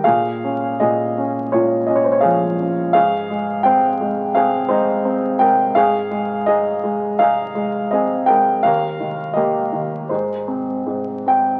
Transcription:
<<
  \new Staff \with { instrumentName = "Upright piano" } { \time 4/4 \key aes \major \tempo 4 = 84 <aes' f''>4 <aes' ees''>4 <f' des''>8 ees''32 des''32 c''32 des''32 <aes' f''>8. r16 | <aes' f''>4 <c'' g''>4 <aes' f''>8 <ees' c''>4 <bes' g''>8 | <aes' f''>4 <aes' ees''>4 <aes' f''>4 <aes' ees''>8 <bes' g''>8 | <bes' f''>4 <g' ees''>4 <ees' c''>4. g''8 | }
  \new Staff \with { instrumentName = "Upright piano" } { \clef bass \time 4/4 \key aes \major bes,8 des'8 bes,8 des'8 bes,8 des'8 f8 des'8 | aes,8 aes8 c'8 aes8 c'8 aes8 c'8 aes8 | aes,8 aes8 ees'8 aes8 ees'8 aes8 c'8 aes8 | ees,8 ees8 bes8 ees8 aes,8 c'8 aes,8 c'8 | }
>>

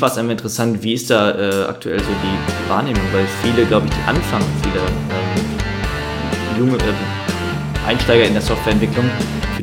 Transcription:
<<
  \new Staff \with { instrumentName = "Tonewheel organ" } { \time 4/4 \key d \minor \tempo 4 = 125 << { r1 | d'''1~ | d'''1~ | d'''1~ |
d'''1 | } \\ { r1 | <a' f''>2 <g' d''>4 <a' f''>4~ | <a' f''>1~ | <a' f''>2 <g' d''>4 <a' f''>4~ |
<a' f''>1 | } >> }
  \new Staff \with { instrumentName = "Distorted electric guitar" } { \time 4/4 \key d \minor r1 | <d a d'>4 <f c' f'>8 r8 <g d' g'>4 <f c' f'>8 <d a>8 | <d a d'>8 <g d' g'>8 <d a>8 <d a d'>8 <d a>8 <gis ees' gis'>8 <d a>8 <g d' g'>8 | <d a d'>4 <f c' f'>8 r8 <g d' g'>4 <f c' f'>8 <d a>8 |
<d a d'>8 <g d' g'>8 <d a>8 <d a d'>8 <d a>8 <gis ees' gis'>8 <d a>8 <g d' g'>8 | }
  \new Staff \with { instrumentName = "Overdriven electric guitar" } { \time 4/4 \key d \minor r1 | <d a d'>4 <f c' f'>8 r8 <g d' g'>4 <f c' f'>8 <d a>8 | <d a d'>8 <g d' g'>8 <d a>8 <d a d'>8 <d a>8 <gis ees' gis'>8 <d a>8 <g d' g'>8 | <d a d'>4 <f c' f'>8 r8 <g d' g'>4 <f c' f'>8 <d a>8 |
<d a d'>8 <g d' g'>8 <d a>8 <d a d'>8 <d a>8 <gis ees' gis'>8 <d a>8 <g d' g'>8 | }
  \new Staff \with { instrumentName = "Picked electric bass" } { \clef bass \time 4/4 \key d \minor r1 | d,4 f,8 r8 g,4 f,8 d,8 | d,8 g,8 d,8 d,8 d,8 gis,8 d,8 g,8 | d,4 f,8 r8 g,4 f,8 d,8 |
d,8 g,8 d,8 d,8 d,8 gis,8 d,8 g,8 | }
  \new DrumStaff \with { instrumentName = "Drums" } \drummode { \time 4/4 hh4 hh4 hh4 hh4 | <hho bd>4 <hho sn>4 <hho bd>4 <hho sn>16 sn8. | <hho bd>8 bd8 <hho sn>8 bd16 sn16 <hho bd>4 <hho sn>16 sn16 bd8 | <hho bd>4 <hho sn>8. sn16 <hho bd>4 <hho sn>4 |
<hho bd>8 bd8 <hho sn>8 bd8 <hho bd>4 <hho sn>8 bd8 | }
>>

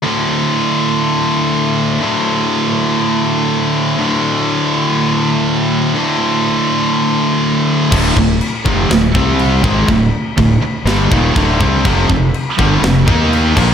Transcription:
<<
  \new Staff \with { instrumentName = "Overdriven electric guitar" } { \clef bass \time 4/4 \key d \phrygian \tempo 4 = 122 r1 | r1 | r1 | r1 |
<d, a, d>8 <d, a,>8 r8 <f, c f>8 <d, a,>8 <c g c'>4 <gis, ees gis>8 | <d, a,>8 r8 <d, a,>8 r8 <g, d g>8 <ees, bes, ees>8 <d, a, d>8 <c g c'>8 | <f, c f>8 <f, c>8 r8 <g, d g>8 <f, c>8 <ees bes ees'>4 <bes, f bes>8 | }
  \new Staff \with { instrumentName = "Distorted electric guitar" } { \clef bass \time 4/4 \key d \phrygian <d, a, d>1 | <d, a, d>1 | <d, a, d>1 | <d, a, d>1 |
<d, a, d>8 <d, a,>8 r8 <f, c f>8 <d, a,>8 <c g c'>4 <gis, ees gis>8 | <d, a,>8 r8 <d, a,>8 r8 <g, d g>8 <ees, bes, ees>8 <d, a, d>8 <c g c'>8 | <f, c f>8 <f, c>8 r8 <g, d g>8 <f, c>8 <ees bes ees'>4 <bes, f bes>8 | }
  \new Staff \with { instrumentName = "Distorted electric guitar" } { \clef bass \time 4/4 \key d \phrygian <d, a, d>1 | <d, a, d>1 | <d, a, d>1 | <d, a, d>1 |
<d, a, d>8 <d, a,>8 r8 <f, c f>8 <d, a,>8 <c g c'>4 <gis, ees gis>8 | <d, a,>8 r8 <d, a,>8 r8 <g, d g>8 <ees, bes, ees>8 <d, a, d>8 <c g c'>8 | <f, c f>8 <f, c>8 r8 <g, d g>8 <f, c>8 <ees bes ees'>4 <bes, f bes>8 | }
  \new Staff \with { instrumentName = "Fingered electric bass" } { \clef bass \time 4/4 \key d \phrygian r1 | r1 | r1 | r1 |
d,,8 d,,8 r8 f,,8 d,,8 c,4 gis,,8 | d,,8 r8 d,,8 r8 g,,8 ees,,8 d,,8 c,8 | f,,8 f,,8 r8 g,,8 f,,8 ees,4 bes,,8 | }
  \new DrumStaff \with { instrumentName = "Drums" } \drummode { \time 4/4 r4 r4 r4 r4 | r4 r4 r4 r4 | r4 r4 r4 r4 | r4 r4 r4 r4 |
<cymc bd>8 bd8 cymc8 bd8 <cymc sn>8 bd8 cymc8 bd8 | <cymc bd>4 <cymc bd>4 <cymc sn>8 bd8 <cymc bd>8 bd8 | <cymc bd>8 bd8 cymc8 bd8 <cymc sn>8 bd8 cymc8 <cymc bd>8 | }
>>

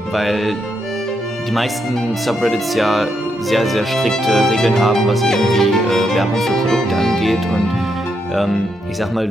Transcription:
<<
  \new Staff \with { instrumentName = "Violin" } { \time 3/4 \key f \major \tempo 4 = 158 f'''4 f'''2 | f'''4 f'''2 | f'''4 f'''2 | g'''8 e'''8 g'''8 e'''8 g'''8 e'''8 |
bes''8 c'''8 bes''8 c'''8 bes''8 c'''8 | c'''4 g''8 a''8 bes''4 | a''4 a''4. r8 | a''16 g''8. f''16 e''8. d''4 | }
  \new Staff \with { instrumentName = "Violin" } { \time 3/4 \key f \major \tuplet 3/2 { c''4 bes'8 } a'8 c''8 \tuplet 3/2 { d''4 c''8 } | d''4 \tuplet 3/2 { f''4 f''8 } g''8 e''8 | \tuplet 3/2 { f''4 e''8 } d''4 r4 | c''8 d''8 \tuplet 3/2 { e''4 e''8 } g''4 |
e''8 f''8 \tuplet 3/2 { g''4 g''8 bes'4 g'8 } | a'8 bes'8 \tuplet 3/2 { c''4 bes'8 } g'8 f'8 | g'4 f'4. r8 | a'8 a'8 a'8 a'8 a'8 a'8 | }
  \new Staff \with { instrumentName = "Viola" } { \time 3/4 \key f \major a'2 g'4 | f'4 d'4 d'4 | f'2 f'4 | e'4 c'4 e'4 |
g'2 g'4 | f'4 d'4 e'4 | c'4 a4 \tuplet 3/2 { c'4 c'8 } | f'8 f'8 f'8 f'8 f'8 f'8 | }
  \new Staff \with { instrumentName = "Cello" } { \clef bass \time 3/4 \key f \major a,2. | bes,2. | d2. | c4 c4 c4 |
bes,4 bes,4 bes,4 | a,4 bes,4 c4 | f,2~ f,8 r8 | f,8 f,8 f,8 f,8 f,8 f,8 | }
>>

